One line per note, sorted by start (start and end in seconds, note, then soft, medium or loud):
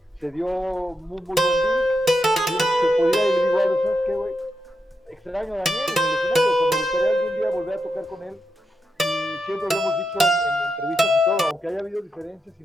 1.37 2.07 C5 medium
2.07 2.24 B4 medium
2.24 2.36 A4 medium
2.36 2.46 G#4 medium
2.47 2.59 A4 medium
2.60 3.13 B4 medium
3.13 4.47 C5 medium
5.66 5.86 D5 medium
5.88 5.95 D5 medium
5.96 6.35 C5 medium
6.35 6.71 B4 medium
6.72 8.22 C5 medium
9.00 9.66 D5 medium
9.70 10.20 E5 medium
10.20 10.98 F5 medium
10.99 11.39 E5 medium
11.39 11.51 D5 medium